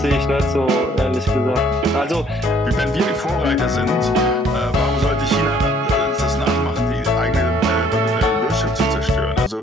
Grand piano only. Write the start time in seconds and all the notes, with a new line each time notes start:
0.10 C#3 G#4 C#5 E5
0.39 G#4 C#5 E5
0.69 G#4 C#5 E5
0.98 G#4 C#5 E5
1.27 G#4 C#5 E5
1.56 G#4 C#5 E5
1.85 G#5
1.99 D#5 F#5
2.29 C#5 E5
2.43 G#2 G#4 B4 D#5
2.73 G#4 B4 D#5
3.01 G#4 B4 D#5
3.30 G#4 B4 D#5 E5
3.59 B2 F#4 B4 D#5 F#5
3.87 F#4 B4 D#5 G#5
4.16 F#4 B4 D#5 F#5
4.45 F#4 B4 D#5 B5
4.74 C#3 G#4 C#5 E5
5.02 G#4 C#5 E5
5.33 G#4 C#5 E5
5.60 G#4 C#5 E5
5.91 G#4 C#5 E5
6.19 G#4 C#5 E5
6.48 G#4 C#5 E5
6.76 G#4 C#5 E5
7.06 A2 A4 C#5 E5
7.35 A4 C#5 E5
7.63 A4 C#5 E5
7.93 A4 C#5 E5
8.22 A4 C#5 F#5
8.50 A4 C#5 E5
8.79 A4 C#5 E5
9.08 A4 C#5 E5
9.37 B2 F#4 B4 D#5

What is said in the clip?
sehe ich nicht so, ehrlich gesagt. Also, wenn wir die Vorreiter sind, äh, warum sollte China äh, uns das nachmachen, die eigene äh, äh, Wirtschaft zu zerstören? Also